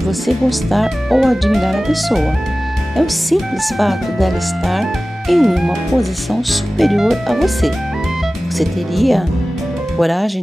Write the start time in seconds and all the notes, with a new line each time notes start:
Already playing: F3 C4 D4 A4
0.00 E2 D3 F3 A3 C4 D4 E4 F4 A4, ride
0.18 F3 C4 D4 A4, muted upright bass stroke, snare
0.30 D2 D3 A3 C4 F4, kick, hi-hat pedal, ride
0.49 F3 C4 D4 E4 A4, ride
0.61 A1 D3 A3 C4 F4, kick, ride
0.82 E5
0.91 B1 D3 A3 C4 F4 D5, kick, hi-hat pedal, ride
1.11 B4
1.22 C2 D3 A3 C4 F4 C5, kick, snare, ride
1.41 D5, kick
1.54 D2 D3 F3 A3 C4 D4 F4 A4 F5, kick, hi-hat pedal, ride
1.72 G3 B3 C4 E4 A4 D#5, ride
1.84 A1 A2 G3 C4 E4 E5, kick, ride
2.03 F5
2.15 B1 A2 G3 C4 E4 G5, kick, hi-hat pedal, ride
2.33 G3 B3 C4 E4 A4 A5, kick, ride
2.46 C2 A2 G3 C4, kick, ride
2.50 E4
2.77 D2 A2 G3 C4 E4 A4, kick, hi-hat pedal, ride
2.96 G3 B3 C4 E4 A4, ride
3.08 E2 A2 G3 C4 E4, kick, ride
3.39 A2 G3 C4 E4 G5, kick, hi-hat pedal, ride
3.57 A5, muted upright bass stroke
3.68 G2 A2 G3 C4 E4 G5, snare
3.89 snare
4.00 A2 C3 G3 C4 E4 A4 E5, snare, hi-hat pedal
4.05 E4
4.11 A2
4.20 G2 G3 C4 D#4 F4 A4, kick, crash
4.32 F2 F3 C4 D#4 A4 F5
4.62 G2 F3 C4 D#4 A4 G5, kick, hi-hat pedal, ride
4.82 G3 C4 D#4 F4 A4 A5, ride
4.94 A2 F3 C4 D#4 A4 G5, kick, ride
5.25 F2 F3 C4 D#4 A4 F5, kick, hi-hat pedal, ride
5.44 ride
5.55 E2 E3 D4 F4 G#4 G#5, kick, ride
5.74 F3 G#3 D4 E4 F4 G#4 B4, ride
5.87 C2 E3 D4 F4 G#4, kick, hi-hat pedal
6.06 ride
6.17 B1 E3 D4 F4 G#4, kick, ride
6.48 G#1 E3 F3 D4 E4 F4 G#4, kick, hi-hat pedal, ride
6.52 G#4
6.66 ride
6.78 A1 A2 G3 C4 E4 G5, kick, ride
6.98 F5
7.10 B1 A2 G3 C4 E4 E5, kick, hi-hat pedal, ride
7.29 A3 C4 E4 G4 B4 D5, muted upright bass stroke, ride
7.41 C2 A2 G3 C4 E4 C5, kick, snare, ride
7.60 E5, kick
7.72 D2 A2 G3 C4 E4 G5, kick, hi-hat pedal, ride
7.91 A3 C4 E4 G4 A4 B5
8.03 E2 A2 G3 C4 E4 C6, kick, ride
8.22 E5, kick
8.34 F2 A2 G3 C4 E4, kick, hi-hat pedal, ride
8.53 A3 C4 E4 G4 B4
8.65 G2 A2 G3 C4 E4, kick, ride
8.83 A3 C4 E4 G4 B4
8.96 E2 A2 G3 C4 E4, hi-hat pedal, mid tom
9.14 muted upright bass stroke, mid tom
9.26 C2 A2 C3 G3 B3 C4 E4, kick, crash
9.45 muted upright bass stroke
9.57 D2 A2 G3 C4 E4 D5, kick, hi-hat pedal, ride
9.73 B4, ride
9.78 C5
9.88 E2 A2 G3 C4 E4, kick, ride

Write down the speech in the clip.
você gostar ou admirar a pessoa, é o simples fato dela estar em uma posição superior a você. Você teria coragem